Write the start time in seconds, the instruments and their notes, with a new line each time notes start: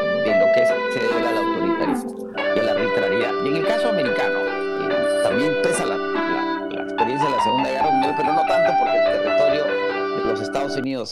Already playing: tonewheel organ G3 A3 B3 C4, lead electric guitar D5
0.28 lead electric guitar E5
0.70 lead electric guitar B4
1.11 lead electric guitar E4
2.34 tonewheel organ G3 D4 E4 F#5
2.38 lead electric guitar D5
2.78 lead electric guitar B4
3.21 lead electric guitar G4
3.64 lead electric guitar D5
4.06 lead electric guitar B4
4.47 lead electric guitar G4
4.91 lead electric guitar D5
5.31 lead electric guitar B4
5.74 lead electric guitar G4
6.16 lead electric guitar E4
6.99 lead electric guitar A5
7.22 lead electric guitar B5
7.36 tonewheel organ G#3 D#4 F4 G4, lead electric guitar A#5
7.59 lead electric guitar A5
7.77 tonewheel organ G3 D4 E4 F#5, lead electric guitar G5
8.03 lead electric guitar A5
8.25 lead electric guitar G5
8.48 lead electric guitar E5
8.66 lead electric guitar G5
8.87 lead electric guitar E5
9.06 lead electric guitar D5
9.27 lead electric guitar E5
9.49 lead electric guitar D5
9.69 lead electric guitar B4
9.89 lead electric guitar G4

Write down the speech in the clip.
de lo que es ceder al autoritarismo y a la arbitrariedad. Y en el caso americano, eh, también pesa la, la experiencia de la Segunda Guerra Mundial, pero no tanto porque el territorio de los Estados Unidos,